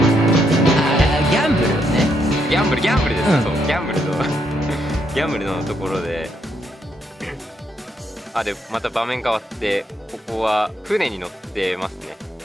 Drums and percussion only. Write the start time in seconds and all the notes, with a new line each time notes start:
0.02 snare
0.33 snare, tambourine
0.51 snare
0.67 snare
0.99 kick, closed hi-hat
1.32 closed hi-hat
1.65 closed hi-hat
1.98 snare, closed hi-hat
2.32 closed hi-hat
2.64 closed hi-hat
2.97 kick, closed hi-hat
3.31 closed hi-hat
3.64 closed hi-hat
3.96 snare, closed hi-hat
4.29 closed hi-hat
4.62 closed hi-hat
4.94 kick, closed hi-hat
5.29 closed hi-hat
5.61 closed hi-hat
5.94 snare, closed hi-hat
6.27 closed hi-hat
6.61 closed hi-hat
6.92 kick, closed hi-hat
7.26 closed hi-hat
7.60 closed hi-hat
7.93 snare, closed hi-hat
8.25 closed hi-hat
8.58 closed hi-hat